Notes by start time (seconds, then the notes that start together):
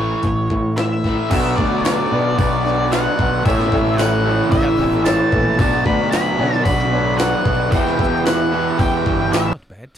Already playing: A1 A2 E3 A3 C#5
0.00 E4
0.23 A1 A2 E3, kick, open hi-hat
0.50 A2 E3, kick
0.77 A2 E3 E5, snare, open hi-hat
1.04 A2 E3 A3, kick, snare
1.30 B1 B2 F#3 B3 D4 F#4 B4 D5 E5, kick, open hi-hat, crash
1.56 D2 F#3 D4 F#4 B4 D5 E5, kick
1.84 F#3 D4 F#4 B4 D5, snare, open hi-hat, tambourine
2.12 B2 F#3 B3 D4 F#4 B4 D5
2.16 B2
2.38 B1 D4 F#4 B4 D5, kick, open hi-hat
2.65 D4 F#4 B4 D5
2.91 B2 F#3 B3 D4 F#4 B4 D5 F#5, snare, open hi-hat, tambourine
3.18 B1 B3 D4 F#4 B4 D5, kick
3.44 A1 A2 E3 A3 C#4 E4 A4 C#5 E5, kick, open hi-hat
3.60 snare
3.72 A1 E3 C#4 E4 A4 C#5, kick
3.98 E3 C#4 E4 A4 C#5 F#5, snare, open hi-hat, tambourine
4.24 A2 E3 A3 C#4 E4 A4 C#5
4.51 A1 C#4 E4 A4 C#5 E5, kick, open hi-hat
4.78 C#4 E4 A4 C#5
5.05 A2 E3 A3 C#4 E4 A4 C#5 A5, snare, open hi-hat, tambourine
5.32 A#1 A3 C#4 E4 A4 B4, kick
5.57 B1 B2 F#3 B3 D4 F#4 B4 D5 A5, kick, open hi-hat
5.85 D2 F#3 D4 F#4 B4 D5 B5, kick
6.11 F#3 D4 F#4 B4 B5, snare, open hi-hat, tambourine
6.37 B2 F#3 B3 D4 F#4 B4 C#5
6.42 B2
6.64 B1 D4 F#4 B4 D5 B5, kick, open hi-hat
6.91 D4 F#4 B4 C#5
7.17 B2 F#3 B3 D4 F#4 B4 D5 F#5, snare, open hi-hat, tambourine
7.44 B1 B3 D4 F#4 B4 D5, kick
7.70 E2 B2 E3 B3 E4 G4 B4 E5 G5, kick, open hi-hat
7.74 E3
7.87 snare
7.98 E2 B3 E4 G4 B4 E5, kick
8.25 E3 E4 G4 B4 E5 F#5, snare, open hi-hat, tambourine
8.51 E2 B2 E3 E4 G4 B4 E5
8.78 E2 E4 G4 B4 G5, kick, open hi-hat
9.06 G1 E4 G4 B4 E5, kick
9.31 A1 E2 B2 E3 E4 G4 B4 E5, snare, open hi-hat, tambourine